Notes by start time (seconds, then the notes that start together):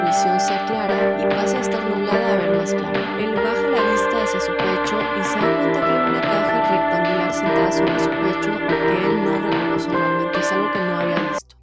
Already playing: G3 D4 G4 A#4 D5 E5 G5
0.07 D2, open hi-hat
0.48 open hi-hat
0.72 kick
0.88 G3 G4 A#4, open hi-hat
0.92 D5
1.14 G1
1.30 snare, open hi-hat
1.56 snare
1.71 open hi-hat
1.96 G1, closed hi-hat
2.11 G3 G4 A#4 D5, kick, open hi-hat
2.38 snare
2.53 kick, open hi-hat
2.78 D1, closed hi-hat
2.94 snare, open hi-hat
3.19 kick
3.36 D2 A#4, kick, open hi-hat
3.77 C5, open hi-hat
4.18 open hi-hat
4.59 snare, open hi-hat
4.83 D1, snare
5.00 G1, snare, open hi-hat
5.25 snare
5.39 E1 E3 E4 G4 E5, kick, open hi-hat
5.43 A#4
5.82 E5, kick, open hi-hat
6.06 A#1, snare
6.23 snare, open hi-hat
6.47 A5, kick
6.64 A#1, open hi-hat
7.05 open hi-hat
7.29 kick
7.45 E3 E4 G4, open hi-hat
7.49 A#4
7.71 E1
7.87 snare, open hi-hat
8.12 snare
8.28 open hi-hat
8.53 E1, closed hi-hat
8.68 E3 E4 G4, kick, open hi-hat
8.72 A#4
8.95 snare
9.10 kick, open hi-hat
9.35 A#1, closed hi-hat
9.52 snare, open hi-hat
9.76 kick
9.92 A#1 C5, kick, open hi-hat
10.33 D5, open hi-hat
10.75 kick, open hi-hat
11.01 snare
11.16 snare, open hi-hat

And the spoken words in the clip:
visión se aclara y pasa a estar nublada a ver más claro. Él baja la vista hacia su pecho y se da cuenta que hay una caja rectangular sentada sobre su pecho que él no reconoce realmente, es algo que no había visto.